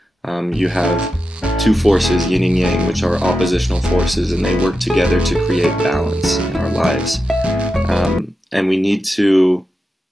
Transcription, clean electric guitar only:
0.83 C#4 E4 A4
1.42 C#4 E4 A4
2.03 B3 E4 G#4
2.63 B3 E4 G#4
3.24 B3 E4 F#4
3.84 B3 E4 G#4
4.43 B3 E4 B4
5.03 B3 E4 B4
5.63 C#4 E4 A4
6.23 C#4 E4 F#4
6.85 B3 E4 G#4
7.44 B3 E4 G#4
8.05 B3 E4 B4

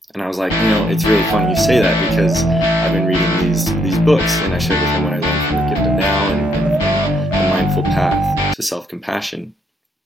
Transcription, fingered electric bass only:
0.51 A1
1.04 A1
1.30 A1
1.57 G1
1.83 A1
2.09 A1
2.35 E1
2.62 A1
3.15 A1
3.41 A1
3.67 G1
3.93 A1
4.21 A1
4.47 E1
4.72 D2
5.25 D2
5.51 D2
5.78 B1
6.04 D2
6.29 D2
6.55 A1
6.81 G1
7.33 G1
7.59 G1
7.85 E1
8.12 G1
8.38 G1

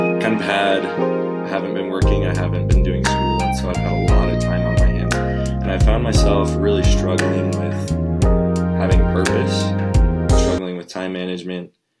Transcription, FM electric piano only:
Already playing: F3 C4 F4 G#4 A#4
0.00 D#5
0.97 F3 C4 G4 G#4
1.01 A#4 C5
2.01 G#3 D#4 G4 A#4
2.05 C5
3.04 G#3 D#4 G4 A#4
3.08 D#5
4.07 A#3 F4 G#4 C5
4.12 D#5
5.10 A#3 F4 G#4 C5
5.14 F5
6.14 D#3 C#4 F4 G4
6.18 D#5
6.23 G#4
7.17 D#3 C#4 F4 G#4
7.22 C#5
8.21 F3 C4 G4 G#4 A#4
8.25 D#5
9.25 F3 C4 G4 G#4 A#4
9.29 C5
10.28 F3 C4 G4 G#4 A#4
10.33 D#5

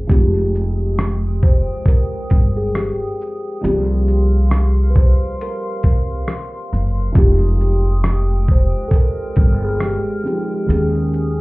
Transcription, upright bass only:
0.10 F1
2.31 G1
3.64 C2
5.84 C2
6.73 F#1
7.16 F1
9.37 G1
10.69 D#2

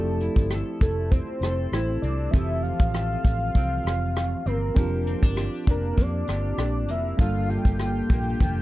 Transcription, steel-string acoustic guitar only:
Already playing: F3 F4 A4
0.21 E4
0.53 A4
0.83 E4
1.13 C4
1.44 A4
1.74 E4
2.04 C4
2.35 F3 A4
2.95 A4
3.57 C4
4.47 C4
4.77 F3 G4
5.07 C4
5.23 D4
5.36 G4
5.68 D4
5.97 A#3
6.28 G4
6.59 D4
6.89 A#3
7.20 G2 F4
7.50 A#3
7.81 F4
8.11 A#3
8.42 F3

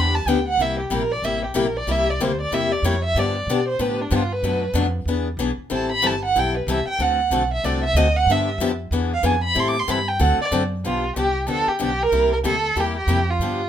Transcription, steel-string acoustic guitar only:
Already playing: D3 F3 B3 D4 G4
0.28 D3 F3 B3 D4 G4
0.59 C3 G3 A#3 E4 G4
0.90 C3 G3 A#3 E4 G4
1.24 C3 G3 A#3 E4 G4
1.54 C3 G3 A#3 E4 G4
1.87 C3 G3 A#3 E4 G4
2.20 C3 G3 A#3 E4 G4
2.52 C3 G3 A#3 E4 G4
2.84 C3 G3 A#3 E4 G4
3.16 D3 F3 B3 D4 G4
3.49 D3 F3 B3 D4 G4
3.79 D3 F3 B3 D4 G4
4.11 D3 F3 B3 D4 G4
4.44 B2 F#3 A3 D4 F#4
4.74 B2 F#3 A3 D4 F#4
5.08 E3 B3 D4 G#4
5.39 E3 B3 D4 G#4
5.70 E3 G3 C4 E4 A4
6.02 E3 G3 C4 E4 A4
6.36 E3 G3 C4 E4 A4
6.68 E3 G3 C4 E4 A4
6.99 D3 A3 C4 F#4 A4
7.31 D3 A3 C4 F#4 A4
7.64 D3 A3 C4 F#4 A4
7.96 D3 A3 C4 F#4 A4
8.30 D3 F3 B3 D4 G4
8.60 D3 F3 B3 D4 G4
8.92 E3 B3 D4 G#4
9.23 E3 B3 D4 G#4
9.55 E3 G3 C4 E4 A4
9.88 E3 G3 C4 E4 A4
10.19 D3 A3 C4 F#4 A4
10.52 D3 A3 C4 F#4 A4
10.85 D3 F3 B3 D4 G4
11.16 D3 F3 B3 D4 G4
11.47 D3 F3 B3 D4 G4
11.79 D3 F3 B3 D4 G4
12.12 C3 G3 A#3 E4 G4
12.44 C3 G3 A#3 E4 G4
12.76 C3 G3 A#3 E4 G4
13.08 C3 G3 A#3 E4 G4
13.41 D3 F3 B3 D4 G4

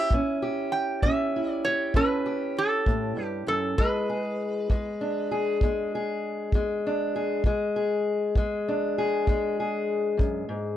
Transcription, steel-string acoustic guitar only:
Already playing: E4 G4
0.13 A2 C#4
0.42 G4
1.05 A2 C#4
1.36 E4
1.67 G4
1.95 A2 C#4
2.26 G4
2.87 A2
3.17 G2
3.47 F#2
3.79 E2 G#3
4.09 G#4
4.70 E2 G#3
5.01 D4
5.31 G#4
5.63 E2 G#3
5.95 G#4
6.55 E2 G#3
6.87 D4
7.16 G#4
7.46 E2 G#3
7.76 G#4
8.36 E2 G#3
8.68 D4
8.98 G#4
9.28 E2 G#3
9.60 G#4
10.17 F#2
10.49 G#2

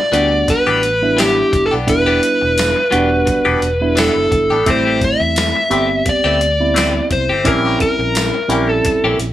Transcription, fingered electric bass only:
0.12 D2
0.67 A1
1.53 G1
1.72 B1
1.88 E1
2.42 E1
2.93 E1
3.46 E1
3.61 E1
4.16 F#1
4.31 G1
4.51 A1
4.67 A1
5.20 E2
5.71 G1
6.24 D2
7.10 C2
7.30 G1
7.45 A#1
7.99 A#1
8.49 A#1
9.04 A#1
9.19 A#1

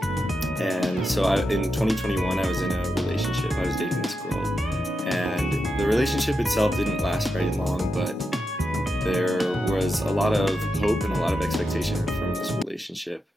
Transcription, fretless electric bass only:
0.02 F#1
0.29 D#2
1.09 B1
2.17 F#1
2.70 F#1
3.23 B1
3.50 C#2
4.31 G#1
4.58 E2
5.38 C#2
6.45 G#1
6.99 G#1
7.52 C#2
7.79 G#1
8.59 D#2
8.87 B1
9.67 G#1
10.74 D#2
11.27 D#2
11.81 G#1
12.08 F#1

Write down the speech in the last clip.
and so I, in 2021, I was in a relationship. I was dating this girl, and the relationship itself didn't last very long, but there was a lot of hope and a lot of expectation from this relationship.